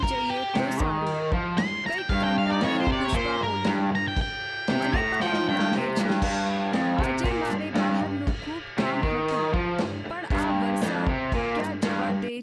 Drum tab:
CC |x---x---x---x---|x---x---x---x---|x---x-----------|x---x---x---x---|
SD |----o-------o---|----o-------o---|----o---oo-oo-oo|----o-------o---|
BD |o-----o---o-----|o-----o-o-------|o-----o---------|o-----o-o-------|

CC |x---x---x---x---|x---x---x---x---|
SD |----o-------o---|----o-------o---|
BD |o-----o---o-----|o-----o-o-------|